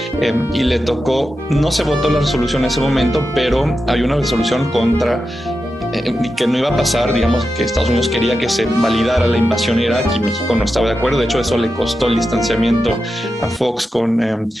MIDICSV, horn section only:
0, 0, Header, 1, 2, 480
1, 0, Start_track
1, 0, Key_signature, -3, "major"
1, 0, Tempo, 354191
1, 1378, Time_signature, 4, 2, 24, 8
1, 18382, End_track
2, 0, Start_track
2, 0, Title_t, "Horn section"
2, 0, Program_c, 0, 61
2, 0, Note_on_c, 0, 68, 87
2, 0, Note_on_c, 0, 72, 105
2, 171, Note_on_c, 0, 70, 81
2, 177, Note_off_c, 0, 72, 0
2, 179, Note_on_c, 0, 67, 64
2, 182, Note_off_c, 0, 68, 0
2, 1081, Note_off_c, 0, 70, 0
2, 1085, Note_off_c, 0, 67, 0
2, 1862, Note_on_c, 0, 67, 74
2, 1865, Note_on_c, 0, 63, 62
2, 2308, Note_off_c, 0, 67, 0
2, 2310, Note_off_c, 0, 63, 0
2, 2336, Note_on_c, 0, 70, 89
2, 2351, Note_on_c, 0, 67, 69
2, 2561, Note_off_c, 0, 70, 0
2, 2569, Note_off_c, 0, 67, 0
2, 2579, Note_on_c, 0, 74, 110
2, 2590, Note_on_c, 0, 70, 76
2, 3027, Note_off_c, 0, 74, 0
2, 3032, Note_off_c, 0, 70, 0
2, 3060, Note_on_c, 0, 72, 100
2, 3069, Note_on_c, 0, 69, 84
2, 3541, Note_off_c, 0, 72, 0
2, 3545, Note_on_c, 0, 70, 103
2, 3546, Note_off_c, 0, 69, 0
2, 3553, Note_on_c, 0, 67, 87
2, 3991, Note_off_c, 0, 70, 0
2, 3995, Note_off_c, 0, 67, 0
2, 4026, Note_on_c, 0, 69, 91
2, 4037, Note_on_c, 0, 65, 71
2, 4986, Note_off_c, 0, 69, 0
2, 4992, Note_off_c, 0, 65, 0
2, 5715, Note_on_c, 0, 65, 76
2, 5716, Note_on_c, 0, 68, 94
2, 6158, Note_off_c, 0, 65, 0
2, 6158, Note_off_c, 0, 68, 0
2, 6193, Note_on_c, 0, 70, 104
2, 6194, Note_on_c, 0, 65, 76
2, 6664, Note_off_c, 0, 65, 0
2, 6670, Note_off_c, 0, 70, 0
2, 6678, Note_on_c, 0, 68, 94
2, 6680, Note_on_c, 0, 65, 73
2, 6798, Note_off_c, 0, 68, 0
2, 6809, Note_off_c, 0, 65, 0
2, 6815, Note_on_c, 0, 68, 60
2, 6909, Note_off_c, 0, 68, 0
2, 6918, Note_on_c, 0, 67, 91
2, 6925, Note_on_c, 0, 63, 69
2, 8585, Note_off_c, 0, 67, 0
2, 8595, Note_on_c, 0, 70, 90
2, 8601, Note_on_c, 0, 67, 76
2, 8837, Note_off_c, 0, 63, 0
2, 9039, Note_off_c, 0, 70, 0
2, 9041, Note_off_c, 0, 67, 0
2, 9074, Note_on_c, 0, 72, 97
2, 9082, Note_on_c, 0, 68, 78
2, 9540, Note_off_c, 0, 72, 0
2, 9555, Note_off_c, 0, 68, 0
2, 9555, Note_on_c, 0, 75, 99
2, 9556, Note_on_c, 0, 72, 75
2, 9775, Note_off_c, 0, 72, 0
2, 9775, Note_off_c, 0, 75, 0
2, 9791, Note_on_c, 0, 74, 102
2, 9793, Note_on_c, 0, 70, 84
2, 10029, Note_off_c, 0, 74, 0
2, 10030, Note_off_c, 0, 70, 0
2, 10035, Note_on_c, 0, 72, 107
2, 10041, Note_on_c, 0, 68, 84
2, 10987, Note_on_c, 0, 70, 99
2, 10990, Note_off_c, 0, 72, 0
2, 10993, Note_off_c, 0, 68, 0
2, 10993, Note_on_c, 0, 67, 77
2, 11432, Note_off_c, 0, 70, 0
2, 11435, Note_off_c, 0, 67, 0
2, 11476, Note_on_c, 0, 67, 88
2, 11478, Note_on_c, 0, 63, 64
2, 11693, Note_off_c, 0, 67, 0
2, 11696, Note_off_c, 0, 63, 0
2, 11709, Note_on_c, 0, 67, 110
2, 11712, Note_on_c, 0, 63, 83
2, 12375, Note_off_c, 0, 67, 0
2, 12377, Note_off_c, 0, 63, 0
2, 12422, Note_on_c, 0, 70, 101
2, 12428, Note_on_c, 0, 67, 79
2, 12868, Note_off_c, 0, 70, 0
2, 12871, Note_off_c, 0, 67, 0
2, 12894, Note_on_c, 0, 72, 93
2, 12909, Note_on_c, 0, 68, 79
2, 13343, Note_off_c, 0, 72, 0
2, 13351, Note_off_c, 0, 68, 0
2, 13388, Note_on_c, 0, 75, 106
2, 13392, Note_on_c, 0, 72, 76
2, 13624, Note_off_c, 0, 75, 0
2, 13626, Note_off_c, 0, 72, 0
2, 13631, Note_on_c, 0, 74, 98
2, 13639, Note_on_c, 0, 70, 85
2, 13736, Note_off_c, 0, 74, 0
2, 13743, Note_off_c, 0, 70, 0
2, 13854, Note_on_c, 0, 72, 106
2, 13864, Note_on_c, 0, 68, 82
2, 14409, Note_off_c, 0, 72, 0
2, 14414, Note_off_c, 0, 68, 0
2, 14818, Note_on_c, 0, 70, 89
2, 14823, Note_on_c, 0, 65, 74
2, 15264, Note_off_c, 0, 70, 0
2, 15266, Note_off_c, 0, 65, 0
2, 15290, Note_on_c, 0, 67, 81
2, 15298, Note_on_c, 0, 62, 64
2, 15516, Note_off_c, 0, 67, 0
2, 15532, Note_on_c, 0, 67, 87
2, 15537, Note_off_c, 0, 62, 0
2, 15539, Note_on_c, 0, 63, 76
2, 15622, Note_off_c, 0, 67, 0
2, 15623, Note_on_c, 0, 68, 85
2, 15626, Note_off_c, 0, 63, 0
2, 15719, Note_on_c, 0, 67, 88
2, 15722, Note_off_c, 0, 68, 0
2, 15729, Note_on_c, 0, 63, 71
2, 16250, Note_on_c, 0, 68, 88
2, 16252, Note_off_c, 0, 67, 0
2, 16257, Note_off_c, 0, 63, 0
2, 16258, Note_on_c, 0, 65, 67
2, 16698, Note_off_c, 0, 68, 0
2, 16702, Note_off_c, 0, 65, 0
2, 16742, Note_on_c, 0, 70, 89
2, 16754, Note_on_c, 0, 65, 76
2, 17184, Note_off_c, 0, 70, 0
2, 17191, Note_off_c, 0, 65, 0
2, 17217, Note_on_c, 0, 74, 88
2, 17227, Note_on_c, 0, 70, 70
2, 17438, Note_off_c, 0, 74, 0
2, 17444, Note_off_c, 0, 70, 0
2, 17451, Note_on_c, 0, 72, 91
2, 17462, Note_on_c, 0, 68, 77
2, 17517, Note_off_c, 0, 72, 0
2, 17525, Note_off_c, 0, 68, 0
2, 17598, Note_on_c, 0, 72, 59
2, 17690, Note_on_c, 0, 70, 101
2, 17693, Note_off_c, 0, 72, 0
2, 17702, Note_on_c, 0, 65, 74
2, 18382, Note_off_c, 0, 65, 0
2, 18382, Note_off_c, 0, 70, 0
2, 18382, End_track
0, 0, End_of_file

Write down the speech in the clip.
eh, y le tocó, no se votó la resolución en ese momento, pero hay una resolución contra eh, que no iba a pasar, digamos, que Estados Unidos quería que se validara la invasión a Irak y México no estaba de acuerdo. De hecho, eso le costó el distanciamiento a Fox con, eh,